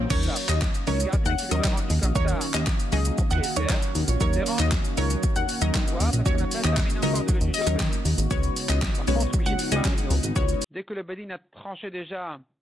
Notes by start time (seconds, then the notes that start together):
Already playing: G#3 C#5, swell
0.10 D#2 D#3 F#3 A#3 C#4 D#4 F#4 A#4 C#5 F5, kick, crash, shaker
0.23 closed hi-hat, shaker
0.36 open hi-hat, shaker
0.49 D#2 D#5, clap, closed hi-hat, shaker
0.61 kick, snare, clap, shaker
0.74 closed hi-hat, shaker
0.87 C#2 F#3 C#4 D#4 A#4 C#5, open hi-hat, shaker
1.00 closed hi-hat, shaker
1.13 kick, shaker
1.26 D#2 F#5, closed hi-hat, shaker
1.38 open hi-hat, shaker
1.51 D#2 F#3 C#4 D#4 A#4 D#5, closed hi-hat, shaker
1.64 D#3, kick, snare, clap, shaker
1.77 closed hi-hat, shaker
1.90 D#2, open hi-hat, shaker
2.03 A#1, closed hi-hat, shaker
2.15 D#2 F#3 C#4 D#4 A#4 C#5, kick, shaker
2.28 closed hi-hat, shaker
2.41 open hi-hat, shaker
2.54 D#2 D#5, clap, closed hi-hat, shaker
2.66 kick, snare, clap, shaker
2.80 closed hi-hat, shaker
2.92 C#2 F#3 C#4 D#4 G#4 D#5, open hi-hat, shaker
3.05 closed hi-hat, shaker
3.18 kick, shaker
3.31 D#2 F#5, closed hi-hat, shaker
3.44 open hi-hat, shaker
3.56 D#2 F#3 C#4 D#4 A#4 C#5, closed hi-hat, shaker
3.69 D#3, kick, snare, clap, shaker
3.82 closed hi-hat, shaker
3.95 D#2, open hi-hat, shaker
4.08 A#1, closed hi-hat, shaker
4.20 D#2 F#3 C#4 D#4 A#4 C#5, kick, shaker
4.33 closed hi-hat, shaker
4.46 open hi-hat, shaker
4.59 D#2 D#5, clap, closed hi-hat, shaker
4.72 kick, snare, clap, shaker
4.85 closed hi-hat, shaker
4.97 C#2 F#3 C#4 D#4 A#4 C#5, open hi-hat, shaker
5.10 closed hi-hat, shaker
5.23 kick, shaker
5.36 D#2 F#5, closed hi-hat, shaker
5.49 open hi-hat, shaker
5.61 D#2 F#3 C#4 D#4 A#4 D#5, closed hi-hat, shaker
5.74 D#3, kick, snare, clap, shaker
5.88 closed hi-hat, shaker
6.00 D#2, open hi-hat, shaker
6.13 A#1, closed hi-hat, shaker
6.26 D#2 F#3 C#4 D#4 F#4 C#5, kick, shaker
6.38 closed hi-hat, shaker
6.51 open hi-hat, shaker
6.64 D#2 D#5, clap, closed hi-hat, shaker
6.77 kick, snare, clap, shaker
6.90 closed hi-hat, shaker
7.02 C#2 F#3 C#4 D#4 A#4 D#5, open hi-hat, shaker
7.15 closed hi-hat, shaker
7.28 kick, shaker
7.41 D#2, closed hi-hat, shaker
7.54 D#5, open hi-hat, shaker
7.66 D#2 F#3 C#4 D#4 A#4, closed hi-hat, shaker
7.79 D#3, kick, snare, clap, shaker
7.93 closed hi-hat, shaker
8.05 D#2, open hi-hat, shaker
8.18 G#1, closed hi-hat, shaker
8.31 C#2 C#3 G#3 B3 C#4 D#4 F#4 B4 C#5, kick, shaker
8.43 closed hi-hat, shaker
8.56 open hi-hat, shaker
8.69 C#2 D#5, clap, closed hi-hat, shaker
8.82 kick, snare, clap, shaker
8.95 closed hi-hat, shaker
9.07 B1 G#3 C#4 F#4 B4 C#5, open hi-hat, shaker
9.20 closed hi-hat, shaker
9.33 kick, shaker
9.46 C#2 F#5, closed hi-hat, shaker
9.59 open hi-hat, shaker
9.72 C#2 G#3 C#4 F#4 G#4 D#5, closed hi-hat, shaker
9.84 C#3, kick, snare, clap, shaker
9.98 closed hi-hat, shaker
10.10 C#2, open hi-hat, shaker
10.23 G#1, closed hi-hat, shaker
10.36 C#2 G#3 C#4 F#4 B4 C#5, kick, shaker
10.49 closed hi-hat, shaker